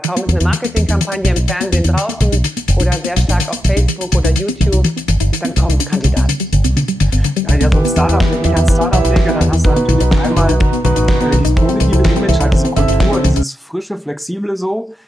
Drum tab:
HH |xxxxxxxxxxxxxxxx|xxxxxxxxxxxxxxxx|xxxxxxxxxxxxxxxx|xxxxxxxxxxxxxxxx|
SD |----------------|----------------|----------------|----------------|
BD |----------------|----------------|----------------|----------------|

HH |xxxxxxxxxxxxxxxx|xxxxxxxxxxxxxxxx|xxxxxxxxxxxxxxxx|
SD |----o-------o---|----o-------o---|----o-------o---|
BD |o---o---o---o---|o---o---o---o---|o---o---o---o---|